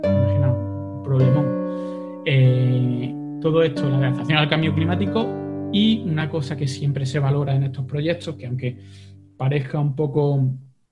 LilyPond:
\new Staff \with { instrumentName = "Nylon-string guitar" } { \time 4/4 \key g \minor \tempo 4 = 45 << { d''4 c''2~ c''8 r8 | <g, d bes d' g'>1 | } \\ { g,4 <fis d'>4 d4 <fis d'>4 | r1 | } >> }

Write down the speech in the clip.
Imagina, un problemón. Eh, todo esto, la adaptación al cambio climático y una cosa que siempre se valora en estos proyectos, que aunque parezca un poco,